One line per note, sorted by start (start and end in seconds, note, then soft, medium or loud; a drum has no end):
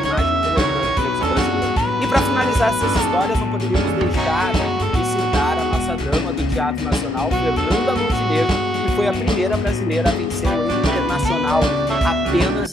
0.03 0.16 D2 medium
0.03 0.16 F#2 medium
0.03 0.17 D#3 medium
0.03 0.15 C#5 medium
0.03 snare soft
0.03 closed hi-hat medium
0.13 0.20 D#5 medium
0.17 0.51 E2 medium
0.17 0.40 F#2 medium
0.17 0.41 C#3 medium
0.17 0.59 E5 loud
0.17 kick medium
0.17 closed hi-hat medium
0.43 0.56 F#2 medium
0.43 0.56 C#3 medium
0.43 snare soft
0.43 closed hi-hat medium
0.56 0.79 C#2 medium
0.56 0.80 F#2 medium
0.56 0.80 D#3 medium
0.56 0.94 E4 medium
0.56 0.94 F#4 medium
0.56 0.95 A#4 medium
0.56 1.00 C#5 medium
0.56 kick medium
0.56 snare loud
0.56 closed hi-hat medium
0.82 0.95 A#1 medium
0.82 0.96 F#2 medium
0.82 0.96 D#3 medium
0.82 snare soft
0.82 closed hi-hat medium
0.97 1.18 B1 medium
0.97 1.20 B2 medium
0.97 1.20 F#3 medium
0.97 1.25 B4 medium
0.97 kick medium
0.97 closed hi-hat medium
1.21 1.34 E2 medium
1.21 1.35 B2 medium
1.21 1.36 F#3 medium
1.21 1.67 C#4 medium
1.21 1.67 D4 medium
1.21 1.68 A4 medium
1.21 1.39 A4 medium
1.21 snare soft
1.21 closed hi-hat medium
1.36 1.58 F#2 medium
1.36 1.60 B2 medium
1.36 1.60 G#3 medium
1.36 1.76 F#4 medium
1.36 kick medium
1.36 snare medium
1.36 closed hi-hat medium
1.62 1.74 G2 medium
1.62 1.75 B2 medium
1.62 1.76 G#3 medium
1.62 snare soft
1.62 closed hi-hat medium
1.76 2.10 A2 medium
1.76 1.99 B2 medium
1.76 1.99 F#3 medium
1.76 3.04 B4 medium
1.76 kick medium
1.76 snare soft
1.76 closed hi-hat medium
2.01 2.13 B2 medium
2.01 2.15 F#3 medium
2.01 snare soft
2.01 closed hi-hat medium
2.14 2.49 G2 medium
2.14 2.38 B2 medium
2.14 2.38 G#3 medium
2.14 2.53 C#4 medium
2.14 2.53 D4 medium
2.14 2.53 A4 medium
2.14 kick medium
2.14 snare loud
2.14 closed hi-hat medium
2.40 2.54 B2 medium
2.40 2.54 G#3 medium
2.40 snare soft
2.40 closed hi-hat medium
2.55 2.77 A2 medium
2.55 2.78 B2 medium
2.55 2.78 F#3 medium
2.55 kick medium
2.55 snare soft
2.55 closed hi-hat medium
2.80 2.93 G2 medium
2.80 2.93 B2 medium
2.80 2.94 F#3 medium
2.80 3.26 C#4 medium
2.80 3.26 D4 medium
2.80 3.27 A4 medium
2.80 snare soft
2.80 closed hi-hat medium
2.94 3.16 F#2 medium
2.94 3.18 B2 medium
2.94 3.18 G#3 medium
2.94 kick medium
2.94 snare loud
2.94 closed hi-hat medium
3.04 3.71 A4 medium
3.20 3.33 G2 medium
3.20 3.33 B2 medium
3.20 3.34 G#3 medium
3.20 snare soft
3.20 closed hi-hat medium
3.34 3.68 A2 medium
3.34 3.57 B2 medium
3.34 3.58 F#3 medium
3.34 kick medium
3.34 closed hi-hat medium
3.60 3.73 B2 medium
3.60 3.73 F#3 medium
3.60 snare soft
3.60 closed hi-hat medium
3.73 3.96 F#2 medium
3.73 3.97 B2 medium
3.73 3.98 G#3 medium
3.73 4.11 C#4 medium
3.73 4.11 D4 medium
3.73 4.12 A4 medium
3.73 kick medium
3.73 snare medium
3.87 mid tom medium
4.00 4.12 E2 medium
4.00 4.12 B2 medium
4.00 4.13 G#3 medium
4.00 floor tom medium
4.13 4.35 B1 medium
4.13 4.37 B2 medium
4.13 4.37 F#3 medium
4.13 4.25 C#4 medium
4.13 4.25 D#4 medium
4.13 4.44 F#4 medium
4.13 kick medium
4.13 crash medium
4.38 4.52 E2 medium
4.38 4.51 B2 medium
4.38 4.52 F#3 medium
4.38 snare soft
4.38 closed hi-hat medium
4.43 4.55 A4 medium
4.53 4.75 F#2 medium
4.53 4.76 B2 medium
4.53 4.76 G#3 medium
4.53 kick medium
4.53 snare loud
4.53 closed hi-hat medium
4.58 4.64 C#4 medium
4.58 4.66 D#4 medium
4.58 4.84 F#4 medium
4.78 4.92 G2 medium
4.78 4.91 B2 medium
4.78 4.92 G#3 medium
4.78 snare soft
4.78 closed hi-hat medium
4.83 4.97 A4 medium
4.93 5.27 A2 medium
4.93 5.16 B2 medium
4.93 5.16 F#3 medium
4.93 6.10 F#4 loud
4.93 kick medium
4.93 closed hi-hat medium
5.18 5.31 B2 medium
5.18 5.32 F#3 medium
5.18 snare soft
5.18 closed hi-hat medium
5.32 5.67 D#2 medium
5.32 5.55 B2 medium
5.32 5.56 G#3 medium
5.32 kick medium
5.32 snare loud
5.32 closed hi-hat medium
5.58 5.71 B2 medium
5.58 5.71 G#3 medium
5.58 snare soft
5.58 closed hi-hat medium
5.72 5.94 E1 medium
5.72 5.95 E2 medium
5.72 5.95 B2 medium
5.72 kick medium
5.72 closed hi-hat medium
5.98 6.11 C#2 medium
5.98 6.11 E2 medium
5.98 6.11 B2 medium
5.98 snare soft
5.98 closed hi-hat medium
6.12 6.33 B1 medium
6.12 6.35 E2 medium
6.12 6.36 C#3 medium
6.12 kick medium
6.12 snare loud
6.12 closed hi-hat medium
6.37 6.50 C#2 medium
6.37 6.51 E2 medium
6.37 6.51 C#3 medium
6.37 snare soft
6.37 closed hi-hat medium
6.52 6.85 D2 medium
6.52 6.75 E2 medium
6.52 6.75 B2 medium
6.52 kick medium
6.52 closed hi-hat medium
6.77 6.90 E2 medium
6.77 6.90 B2 medium
6.77 snare soft
6.77 closed hi-hat medium
6.92 7.13 B1 medium
6.92 7.14 E2 medium
6.92 7.15 C#3 loud
6.92 kick medium
6.92 snare loud
6.92 closed hi-hat medium
7.16 7.29 A1 medium
7.16 7.30 E2 medium
7.16 7.30 C#3 medium
7.16 snare soft
7.16 closed hi-hat medium
7.31 7.52 B1 medium
7.31 7.54 B2 medium
7.31 7.54 F#3 medium
7.31 7.56 F#4 medium
7.31 kick medium
7.31 closed hi-hat medium
7.56 7.68 E2 medium
7.56 7.69 B2 medium
7.56 7.69 F#3 medium
7.56 7.75 A4 medium
7.56 snare soft
7.56 closed hi-hat medium
7.70 7.91 F#2 medium
7.70 7.93 B2 medium
7.70 7.93 G#3 medium
7.70 7.98 F#4 medium
7.70 kick medium
7.70 snare loud
7.70 closed hi-hat medium
7.95 8.07 G2 medium
7.95 8.08 B2 medium
7.95 8.08 G#3 medium
7.95 8.14 A4 medium
7.95 snare soft
7.95 closed hi-hat medium
8.10 8.43 A2 medium
8.10 8.32 B2 medium
8.10 8.33 F#3 medium
8.10 9.25 F#4 loud
8.10 kick medium
8.10 closed hi-hat medium
8.35 8.47 B2 medium
8.35 8.48 F#3 medium
8.35 snare soft
8.35 closed hi-hat medium
8.48 8.82 G2 medium
8.48 8.71 B2 medium
8.48 8.71 G#3 medium
8.48 kick medium
8.48 snare loud
8.48 closed hi-hat medium
8.73 8.86 B2 medium
8.73 8.87 G#3 medium
8.73 snare soft
8.73 closed hi-hat medium
8.87 9.09 A2 medium
8.87 9.10 B2 medium
8.87 9.11 F#3 medium
8.87 kick medium
8.87 closed hi-hat medium
9.12 9.25 G2 medium
9.12 9.25 B2 medium
9.12 9.26 F#3 medium
9.12 snare soft
9.12 closed hi-hat medium
9.26 9.48 F#2 medium
9.26 9.49 B2 medium
9.26 9.50 G#3 medium
9.26 kick medium
9.26 snare loud
9.26 closed hi-hat medium
9.51 9.65 G2 medium
9.51 9.64 B2 medium
9.51 9.65 G#3 medium
9.51 snare soft
9.51 closed hi-hat medium
9.66 10.00 A2 medium
9.66 9.89 B2 medium
9.66 9.89 F#3 medium
9.66 kick medium
9.66 closed hi-hat medium
9.90 10.04 B2 medium
9.90 10.04 F#3 medium
9.90 snare soft
9.90 closed hi-hat medium
10.05 10.27 F#2 medium
10.05 10.28 B2 medium
10.05 10.28 G#3 medium
10.05 kick medium
10.05 snare loud
10.05 closed hi-hat medium
10.30 10.43 F#2 medium
10.30 10.43 B2 medium
10.30 10.44 G#3 medium
10.30 snare soft
10.30 closed hi-hat medium
10.45 10.66 E1 medium
10.45 10.67 E2 medium
10.45 10.68 B2 medium
10.45 10.54 G4 medium
10.45 10.54 B4 medium
10.45 10.84 D5 medium
10.45 kick medium
10.45 closed hi-hat medium
10.69 10.82 A1 medium
10.69 10.82 E2 medium
10.69 10.83 B2 medium
10.69 11.14 D4 medium
10.69 11.15 F#4 medium
10.69 11.15 G4 medium
10.69 snare soft
10.69 closed hi-hat medium
10.83 11.05 B1 medium
10.83 11.06 E2 medium
10.83 11.06 C#3 medium
10.83 10.95 E4 medium
10.83 10.95 G4 medium
10.83 11.24 B4 medium
10.83 kick medium
10.83 snare loud
10.83 closed hi-hat medium
11.08 11.21 C#2 medium
11.08 11.21 E2 medium
11.08 11.21 C#3 medium
11.08 snare soft
11.08 closed hi-hat medium
11.23 11.56 D2 medium
11.23 11.45 E2 medium
11.23 11.46 B2 medium
11.23 11.53 B4 loud
11.23 kick medium
11.23 closed hi-hat medium
11.47 11.61 E2 medium
11.47 11.61 B2 medium
11.47 snare soft
11.47 closed hi-hat medium
11.51 11.88 D5 medium
11.60 11.95 C#2 medium
11.60 11.85 E2 medium
11.60 11.85 C#3 medium
11.60 11.98 D4 medium
11.60 11.98 F#4 medium
11.60 11.99 G4 medium
11.60 kick medium
11.60 snare loud
11.60 closed hi-hat medium
11.87 12.00 C#3 medium
11.87 11.97 A4 medium
11.87 11.97 C#5 medium
11.87 12.27 E5 loud
11.87 snare soft
11.87 closed hi-hat medium
12.01 12.22 D2 medium
12.01 12.24 E2 medium
12.01 12.24 B2 medium
12.01 kick medium
12.01 closed hi-hat medium
12.25 12.38 C#2 medium
12.25 12.38 E2 medium
12.25 12.39 B2 medium
12.25 12.66 D4 medium
12.25 12.66 F#4 medium
12.25 12.66 G4 medium
12.25 snare soft
12.25 closed hi-hat medium
12.39 12.61 B1 medium
12.39 12.62 E2 medium
12.39 12.62 C#3 medium
12.39 kick medium
12.39 snare loud
12.39 closed hi-hat medium